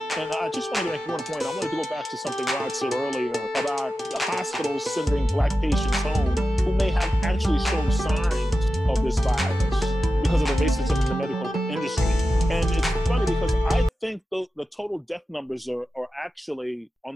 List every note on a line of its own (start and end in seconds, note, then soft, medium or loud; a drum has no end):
0.00 0.50 A4 loud
0.11 clap medium
0.11 closed hi-hat medium
0.32 closed hi-hat medium
0.54 0.85 G4 medium
0.54 closed hi-hat medium
0.76 clap loud
0.76 closed hi-hat medium
0.87 1.05 A4 medium
1.09 1.17 G4 medium
1.19 1.37 A4 medium
1.19 closed hi-hat medium
1.26 closed hi-hat medium
1.33 closed hi-hat medium
1.40 1.59 B4 medium
1.40 open hi-hat medium
1.62 2.23 A4 loud
1.62 closed hi-hat medium
1.83 closed hi-hat medium
2.05 closed hi-hat medium
2.27 2.58 G4 medium
2.27 closed hi-hat medium
2.32 closed hi-hat medium
2.38 closed hi-hat soft
2.43 closed hi-hat soft
2.48 clap loud
2.48 closed hi-hat medium
2.60 2.78 A4 medium
2.70 closed hi-hat medium
2.81 2.90 G4 medium
2.91 3.32 A4 medium
2.91 closed hi-hat medium
3.13 closed hi-hat medium
3.34 3.95 A4 loud
3.34 closed hi-hat medium
3.56 clap medium
3.56 closed hi-hat soft
3.67 closed hi-hat medium
3.78 closed hi-hat medium
3.99 4.30 G4 medium
3.99 closed hi-hat medium
4.05 closed hi-hat medium
4.11 closed hi-hat medium
4.16 closed hi-hat medium
4.21 clap loud
4.21 closed hi-hat medium
4.27 closed hi-hat medium
4.32 4.50 A4 medium
4.32 closed hi-hat medium
4.37 closed hi-hat medium
4.54 4.62 G4 medium
4.54 clap medium
4.64 4.82 A4 medium
4.64 closed hi-hat medium
4.86 5.04 B4 medium
4.86 open hi-hat medium
5.07 5.30 G1 loud
5.07 5.49 G3 medium
5.07 5.68 A4 loud
5.07 kick loud
5.07 closed hi-hat medium
5.29 5.40 G2 loud
5.29 closed hi-hat medium
5.40 5.71 G1 loud
5.40 kick loud
5.50 5.71 G3 medium
5.50 closed hi-hat medium
5.72 6.13 G1 loud
5.72 5.92 G3 medium
5.72 6.03 G4 medium
5.72 kick loud
5.72 closed hi-hat medium
5.78 closed hi-hat medium
5.83 closed hi-hat soft
5.88 closed hi-hat soft
5.93 6.14 G3 medium
5.93 clap loud
5.93 closed hi-hat medium
6.05 6.23 A4 medium
6.15 6.38 D2 loud
6.15 6.36 G3 medium
6.15 kick medium
6.15 closed hi-hat medium
6.26 6.35 G4 medium
6.37 6.57 A1 loud
6.37 6.79 G3 loud
6.37 6.77 A4 medium
6.37 closed hi-hat medium
6.58 6.79 G1 loud
6.58 7.66 F#4 medium
6.58 kick medium
6.58 closed hi-hat medium
6.80 7.03 G1 loud
6.80 7.21 G3 medium
6.80 7.41 A4 loud
6.80 kick loud
6.80 closed hi-hat medium
7.01 7.12 F#1 loud
7.01 clap medium
7.01 closed hi-hat medium
7.13 7.36 G1 loud
7.13 kick medium
7.23 7.44 G3 medium
7.23 closed hi-hat medium
7.34 7.44 D2 loud
7.45 7.86 B1 loud
7.45 7.65 G3 medium
7.45 7.76 G4 medium
7.45 kick loud
7.45 closed hi-hat medium
7.66 7.87 G3 medium
7.66 clap loud
7.66 closed hi-hat medium
7.78 7.96 A4 medium
7.88 8.08 G1 loud
7.88 8.09 G3 medium
7.88 kick medium
7.99 8.08 G4 medium
8.09 8.51 G1 loud
8.09 8.53 G3 medium
8.09 8.27 A4 medium
8.09 kick medium
8.09 closed hi-hat medium
8.16 closed hi-hat medium
8.24 closed hi-hat medium
8.31 8.53 F#4 medium
8.31 8.49 B4 medium
8.31 open hi-hat medium
8.52 8.76 F#1 loud
8.52 9.60 E3 medium
8.52 9.13 A4 loud
8.52 kick loud
8.52 closed hi-hat medium
8.52 swell medium
8.74 8.85 F#2 loud
8.74 closed hi-hat medium
8.85 9.09 F#1 loud
8.85 kick loud
8.96 10.04 A3 medium
8.96 closed hi-hat medium
9.07 9.17 E1 loud
9.17 9.40 F#1 loud
9.17 10.25 C#3 medium
9.17 9.48 G4 medium
9.17 kick loud
9.17 closed hi-hat medium
9.23 closed hi-hat medium
9.29 closed hi-hat soft
9.34 closed hi-hat soft
9.39 9.59 F#2 loud
9.39 9.59 F#3 medium
9.39 clap loud
9.39 closed hi-hat medium
9.50 9.68 A4 medium
9.60 10.02 F#1 loud
9.60 9.80 F#3 medium
9.60 kick medium
9.60 closed hi-hat medium
9.72 9.80 G4 medium
9.81 10.90 F#3 medium
9.81 10.23 A4 loud
9.81 closed hi-hat medium
10.03 10.24 F#1 loud
10.03 11.11 E4 medium
10.03 kick medium
10.03 closed hi-hat medium
10.25 10.57 F#1 loud
10.25 11.33 E3 medium
10.25 10.86 A4 loud
10.25 kick loud
10.25 closed hi-hat medium
10.46 clap loud
10.46 closed hi-hat soft
10.58 10.89 F#1 loud
10.58 kick loud
10.58 closed hi-hat medium
10.68 11.76 A3 medium
10.68 closed hi-hat medium
10.89 11.11 F#1 loud
10.89 11.98 C#3 medium
10.89 11.21 G4 medium
10.89 kick loud
10.89 closed hi-hat medium
10.96 closed hi-hat medium
11.01 closed hi-hat medium
11.06 closed hi-hat medium
11.11 11.32 F#3 medium
11.23 11.41 A4 medium
11.33 11.54 F#3 medium
11.44 11.53 G4 medium
11.54 11.98 F#3 medium
11.54 11.72 A4 medium
11.75 11.97 E4 medium
11.75 11.94 B4 medium
11.97 12.21 D1 loud
11.97 12.39 A2 medium
11.97 12.40 E3 medium
11.97 12.39 E3 loud
11.97 12.59 A4 loud
11.97 13.89 A4 medium
11.97 13.89 E5 medium
11.97 13.89 D6 medium
11.97 kick loud
11.97 closed hi-hat medium
11.97 crash loud
11.97 impact medium
12.19 12.30 D2 loud
12.19 closed hi-hat medium
12.31 12.61 D1 loud
12.31 kick loud
12.41 12.61 E3 medium
12.41 closed hi-hat medium
12.62 13.04 D1 loud
12.62 12.83 E3 medium
12.62 12.94 G4 medium
12.62 kick loud
12.62 closed hi-hat medium
12.68 closed hi-hat medium
12.74 closed hi-hat medium
12.79 closed hi-hat soft
12.84 13.05 E3 medium
12.84 clap loud
12.84 closed hi-hat medium
12.95 13.13 A4 medium
13.06 13.29 A1 loud
13.06 13.25 E3 medium
13.06 kick medium
13.06 closed hi-hat medium
13.17 13.26 G4 medium
13.27 13.48 E1 loud
13.27 13.69 E3 medium
13.27 13.68 A4 medium
13.27 closed hi-hat medium
13.48 13.70 D1 loud
13.48 13.89 E4 medium
13.48 kick medium
13.48 closed hi-hat medium
13.70 13.89 D1 loud
13.70 13.89 E3 medium
13.70 13.89 A4 loud
13.70 kick loud
13.70 closed hi-hat medium